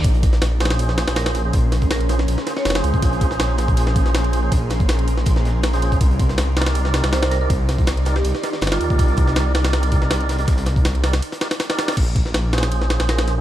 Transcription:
<<
  \new Staff \with { instrumentName = "Marimba" } { \time 4/4 \key bes \dorian \tempo 4 = 161 r2. bes'16 bes'16 r8 | r4 bes'8 r4 r16 des''4 r16 | r1 | r1 |
r2. c''16 c''16 bes'16 bes'16 | r4. r16 g'8 r4 f'8.~ | f'8. r2. r16 | r1 |
r2. bes'16 bes'16 r8 | }
  \new Staff \with { instrumentName = "Ambient pad" } { \time 4/4 \key bes \dorian << { <bes' c'''>1~ | <bes' c'''>1~ | <bes' c'''>1~ | <bes' c'''>1~ |
<bes' c'''>1~ | <bes' c'''>1~ | <bes' c'''>1~ | <bes' c'''>1 |
r1 | } \\ { <des' aes'>1~ | <des' aes'>1~ | <des' aes'>1~ | <des' aes'>1 |
<ees' d''>1~ | <ees' d''>1~ | <ees' d''>1~ | <ees' d''>1 |
r1 | } >> }
  \new Staff \with { instrumentName = "Tonewheel organ" } { \time 4/4 \key bes \dorian r4. <des' f' aes' c''>2~ <des' f' aes' c''>16 <des' f' aes' c''>16 | r4. <des' f' aes' c''>16 r8. <des' f' aes' c''>16 r8 <des' f' aes' c''>8.~ | <des' f' aes' c''>4. <des' f' aes' c''>2~ <des' f' aes' c''>16 <des' f' aes' c''>16 | r2. r16 <des' f' aes' c''>8. |
r4. <ees' g' bes' d''>2~ <ees' g' bes' d''>16 <ees' g' bes' d''>16 | r4. <ees' g' bes' d''>16 r8. <ees' g' bes' d''>16 r8 <ees' g' bes' d''>8.~ | <ees' g' bes' d''>4. <ees' g' bes' d''>2~ <ees' g' bes' d''>16 <ees' g' bes' d''>16 | r4. <ees' g' bes' d''>16 r8. <ees' g' bes' d''>16 r8 <ees' g' bes' d''>8. |
r4. <des' f' aes' c''>2~ <des' f' aes' c''>16 r16 | }
  \new Staff \with { instrumentName = "Detuned saw bass" } { \clef bass \time 4/4 \key bes \dorian bes,,4 bes,,4.~ bes,,16 bes,,4~ bes,,16 | bes,,4 bes,,4 bes,,16 r8. f,,8 des,16 des,16 | bes,,4 bes,,4.~ bes,,16 bes,,4~ bes,,16 | bes,,4 bes,,4 bes,,2 |
c,4 c,4.~ c,16 c,4~ c,16 | c,4 c,4 c,16 r8. g,,8 ees,16 ees,16 | c,4 c,4.~ c,16 c,4~ c,16 | c,4 c,4 r2 |
bes,,4 bes,,4.~ bes,,16 bes,,4~ bes,,16 | }
  \new DrumStaff \with { instrumentName = "Drums" } \drummode { \time 4/4 <hh bd cymr>16 hh16 <hh bd cymr>16 <hh sn>16 <hh cymr sn>8 <hh cymr sn>32 <cymr sn>32 <hh cymr sn>16 <hh cymr>16 sn16 <hh cymr sn>16 <hh cymr sn>16 <hh cymr sn>16 <cymr sn>16 <hh cymr sn>8 | <hh bd cymr>8 <hh cymr sn>16 <hh bd>16 <hh cymr sn>16 cymr16 <hh cymr sn>16 sn16 <hh cymr>16 sn16 <hh cymr sn>16 sn16 <hh cymr sn>32 <cymr sn>32 <cymr sn>16 <hh cymr>16 <hh bd>16 | <hh bd cymr>16 hh16 <hh bd cymr>16 <hh sn>16 <hh cymr sn>8 <hh cymr sn>16 <hh bd>16 <hh cymr>16 sn16 <hh bd cymr>16 <hh sn>16 <hh cymr sn>16 <cymr sn>16 <hh cymr>8 | <hh bd cymr>8 <hh cymr sn>16 <hh bd>16 <hh cymr sn>16 cymr16 <hh cymr>16 sn16 <hh bd cymr>16 sn16 <hh sn>8 <hh cymr sn>16 <hh sn>16 cymr16 <hh bd>16 |
<hh bd cymr>16 hh16 <hh bd cymr>16 <hh sn>16 <hh cymr sn>8 <hh cymr sn>32 <cymr sn>32 <hh cymr sn>16 <hh cymr>16 sn16 <hh cymr sn>16 <hh cymr sn>16 <hh cymr sn>16 <cymr sn>16 <hh cymr sn>8 | <hh bd cymr>8 <hh cymr sn>16 <hh bd>16 <hh cymr sn>16 cymr16 <hh cymr sn>16 sn16 <hh cymr>16 sn16 <hh cymr sn>16 sn16 <hh cymr sn>32 <cymr sn>32 <cymr sn>16 <hh cymr>16 <hh bd>16 | <hh bd cymr>16 hh16 <hh bd cymr>16 <hh sn>16 <hh cymr sn>8 <cymr sn>16 <hh cymr sn>16 <cymr sn>16 cymr16 <hh bd cymr>16 sn16 <hh cymr sn>16 <cymr sn>16 <hh cymr sn>16 <hh sn>16 | <hh bd cymr sn>16 <hh sn>16 <hh cymr sn>16 <hh bd>16 <hh cymr sn>16 cymr16 <hh cymr sn>16 <hh cymr sn>16 <hh cymr>16 <hh sn>16 <cymr sn>16 <hh cymr sn>16 <hh cymr sn>16 <hh cymr sn>16 <hh cymr sn>16 <hh cymr sn>32 <hh sn>32 |
<cymc bd cymr>8 <bd cymr>16 sn16 <cymr sn>8 <cymr sn>32 <cymr sn>32 <cymr sn>16 cymr16 sn16 <cymr sn>16 <cymr sn>16 <cymr sn>16 <cymr sn>16 <cymr sn>8 | }
>>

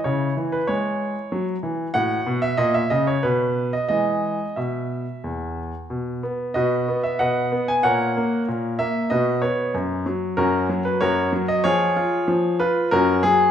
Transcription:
<<
  \new Staff \with { instrumentName = "Grand piano" } { \time 3/4 \key e \major \tempo 4 = 94 << { cis''8. b'16 cis''2 | fis''8. e''16 dis''16 e''16 dis''16 cis''16 b'8. dis''16 | dis''4 e''4. r8 | \key b \major r4 <fis' b' dis''>8. e''16 <b' dis'' fis''>8. gis''16 |
<ais' cis'' fis''>4. e''8 <fis' b' dis''>8 cis''8 | r4 <cis' fis' ais'>8. b'16 <fis' ais' cis''>8. dis''16 | <eis' gis' cis''>4. b'8 <cis' fis' ais'>8 gis'8 | } \\ { e'2. | fis'4 r2 | r2. | r2. |
r2. | r2. | r2. | } >> }
  \new Staff \with { instrumentName = "Grand piano" } { \clef bass \time 3/4 \key e \major cis8 e8 gis4 fis8 e8 | a,8 b,8 ais,8 cis8 b,4 | <e gis gis'>4 b,4 e,4 | \key b \major b,8 b8 b,8 b8 b,8 b8 |
ais,8 ais8 ais,8 ais8 b,8 b8 | fis,8 fis8 fis,8 fis8 fis,8 fis8 | eis8 eis'8 eis8 eis'8 fis,8 fis8 | }
>>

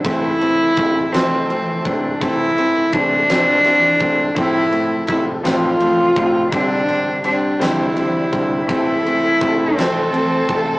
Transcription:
<<
  \new Staff \with { instrumentName = "Violin section" } { \time 6/8 \key a \minor \tempo 4. = 56 r2. | r2. | r2. | r2. |
a'2. | }
  \new Staff \with { instrumentName = "Cello" } { \time 6/8 \key a \minor e'4. c'4 d'8 | e'4 d'2 | e'4 e'8 f'4. | d'4 d'8 e'4. |
e'4. c'4. | }
  \new Staff \with { instrumentName = "Clean electric guitar" } { \time 6/8 \key a \minor <a, e a c' e' a'>8 <a c' e' a'>8 <a c' e' a'>8 <a, e a c' e' a'>8 <a c' e' a'>8 <a c' e' a'>8 | <a, e a c' e' a'>8 <a c' e' a'>8 <a c' e' a'>8 <a, e a c' e' a'>8 <a c' e' a'>8 <a c' e' a'>8 | <a, f a c' a'>8 <a c' a'>8 <a c' a'>8 <a, f a c' f' a'>8 <a c' f' a'>8 <a c' f' a'>8 | <c' d' g' c''>8 <d' g' c''>8 <c' d' g' c''>8 <c' d' g' c''>8 <c' d' g' c''>8 <d' g' c''>8 |
<a, e a c' e' a'>8 <a c' e' a'>8 <a c' e' a'>8 <a, e a c' e' a'>8 <a c' e' a'>8 <a c' e' a'>8 | }
  \new Staff \with { instrumentName = "Grand piano" } { \time 6/8 \key a \minor <e a c'>8 <e a c'>8 <e a c'>8 <e a c'>8 <e a c'>8 <e a c'>8 | <e a c'>8 <e a c'>8 <e a c'>8 <e a c'>8 <e a c'>8 <e a c'>8 | <a, f a c'>8 <a, f a c'>8 <a, f a c'>8 <a, f a c'>8 <a, f a c'>8 <a, f a c'>8 | <d g c'>8 <d g c'>8 <d g c'>8 <d g c'>8 <d g c'>8 <d g c'>8 |
<e a c'>8 <e a c'>8 <e a c'>8 <e a c'>8 <e a c'>8 <e a c'>8 | }
  \new Staff \with { instrumentName = "Tonewheel organ" } { \time 6/8 \key a \minor <a a'>2.~ | <a a'>2.~ | <a a'>2. | <g g'>2. |
<a a'>2. | }
  \new Staff \with { instrumentName = "Tonewheel organ" } { \clef bass \time 6/8 \key a \minor << { e2.~ | e2. | <a, f>2. | d2. |
e2. | } \\ { c2.~ | c2.~ | c2.~ | c2.~ |
c2. | } >> }
  \new DrumStaff \with { instrumentName = "Drums" } \drummode { \time 6/8 <bd cymr>8 cymr8 <bd cymr>8 <cymr sn>8 cymr8 <bd cymr>8 | <bd cymr>8 cymr8 <bd cymr>8 <cymr sn>8 <cymr sn>8 <bd cymr>8 | <bd cymr>8 cymr8 <bd cymr>8 <cymr sn>8 cymr8 <bd cymr>8 | <bd cymr>8 cymr8 cymr8 <cymr sn>8 cymr8 <bd cymr>8 |
<bd cymr>8 cymr8 <bd cymr>8 <cymr sn>8 cymr8 <bd cymr>8 | }
>>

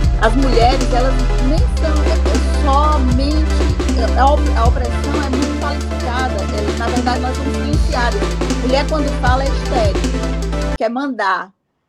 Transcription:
<<
  \new Staff \with { instrumentName = "Synth arpeggio sound" } { \time 4/4 \key a \minor \tempo 4 = 156 gis'16 b'16 d''16 e''16 gis'16 b'16 d''16 e''16 gis'16 b'16 d''16 e''16 gis'16 b'16 d''16 e''16 | g'16 b'16 c''16 d''16 g'16 b'16 c''16 d''16 g'16 b'16 c''16 d''16 g'16 b'16 c''16 d''16 | g'16 b'16 c''16 d''16 g'16 b'16 c''16 d''16 g'16 b'16 c''16 d''16 g'16 b'16 c''16 d''16 | a'16 c''16 d''16 e''16 a'16 c''16 d''16 e''16 a'16 c''16 d''16 e''16 a'16 c''16 d''16 e''16 |
a'16 c''16 d''16 e''16 a'16 c''16 d''16 e''16 a'16 c''16 d''16 e''16 a'16 c''16 d''16 e''16 | g'16 a'16 b'16 c''16 g'16 a'16 b'16 c''16 g'16 a'16 b'16 c''16 g'16 a'16 b'16 c''16 | g'16 a'16 b'16 c''16 g'16 a'16 b'16 c''16 g'16 a'16 b'16 c''16 g'16 a'16 b'16 c''16 | }
  \new Staff \with { instrumentName = "Supersaw synth" } { \time 4/4 \key a \minor <d' f' gis' b' e''>4 <d' f' gis' b' e''>8 r16 <d' f' gis' b' e''>16 r16 <d' f' gis' b' f''>16 <d' f' gis' b' e''>16 <d' f' gis' b' e''>8 <d' f' gis' b' e''>16 <d' f' gis' b' gis''>16 r16 | <d' g' b' c'' e''>4 <d' g' b' c'' e''>8 r16 <d' g' b' c'' e''>8. <d' g' b' c'' a''>8 r16 <d' g' b' c'' e''>16 <d' g' b' c'' e''>8~ | <d' g' b' c'' e''>4 <d' g' b' c'' e''>8 r16 <d' g' b' c'' e''>16 r16 <d' g' b' c'' g''>8 r8 <d' g' b' c'' g''>8 <d' g' b' c'' e''>16 | d'4 <d' f' a' c'' e''>8 r16 <d' f' a' c'' e''>8. <d' f' a' c'' g''>8 r16 <d' f' a' c'' e''>16 <d' f' a' c'' e''>8~ |
<d' f' a' c'' e''>4 <d' f' a' c'' e''>8 r16 <d' f' a' c'' e''>16 r16 <d' f' a' c'' f''>16 <d' f' a' c'' e''>16 <d' f' a' c'' e''>8 <d' f' a' c'' e''>16 <d' f' a' c'' g''>16 r16 | <c' g' a' b' d''>4 <c' g' a' b' d''>8 r16 <c' g' a' b' d''>8. <c' g' a' b' g''>8 r16 <c' g' a' b' d''>16 <c' g' a' b' d''>8~ | <c' g' a' b' d''>4 <c' g' a' b' d''>8 r16 <c' g' a' b' d''>16 r16 <c' g' a' b' e''>8 r8 <c' g' a' b' e''>8 <c' g' a' b' d''>16 | }
  \new Staff \with { instrumentName = "Synth pluck" } { \time 4/4 \key a \minor <f' f''>8 r4. <d' d''>16 r16 <f' f''>8 r16 <gis' gis''>8 r16 | <g' g''>8 r4. <e' e''>16 r16 <g' g''>8 r16 <e' e''>8 r16 | <e' e''>8 r4. <c' c''>16 r16 <e' e''>8 r16 <d' d''>8 r16 | <f' f''>8 r4. <d' d''>16 r16 <f' f''>8 r16 <e' e''>8 r16 |
<e' e''>8 r4. <b b'>16 r16 <a a'>8 r16 <a a'>8 r16 | <e' e''>8 r4. <c' c''>16 r16 <e' e''>8 r16 <d' d''>8 r16 | <e' e''>8 r4. <c' c''>16 r16 <e' e''>8 r16 <d' d''>8 r16 | }
  \new Staff \with { instrumentName = "Sub bass" } { \clef bass \time 4/4 \key a \minor e,,1 | c,1~ | c,1 | d,1~ |
d,1 | a,,1~ | a,,1 | }
  \new DrumStaff \with { instrumentName = "Drums" } \drummode { \time 4/4 <hh bd>8 hh8 hh16 sn16 <hh bd>16 sn16 <hh sn>16 sn16 hh8 hh8 hh8 | <hh bd>8 hh8 hh16 sn16 hh16 sn16 <hh sn>8 hh8 hh8 hh8 | <hh bd>8 hh8 hh16 sn16 <hh bd>16 sn16 <hh sn>8 hh8 hh8 hh8 | <hh bd>8 hh8 hh16 sn16 hh16 sn16 <hh sn>8 hh8 hh8 hh8 |
hh8 hh16 sn16 hh16 sn16 hh16 sn16 <hh sn>16 sn16 hh8 hh8 hh8 | <cymc hh bd>8 hh8 hh16 sn16 hh16 sn16 <cymc hh sn>8 hh8 hh8 hh8 | <cymc hh bd>8 hh8 hh16 sn16 <hh bd>16 sn16 <cymc hh sn>8 hh8 hh8 hh8 | }
>>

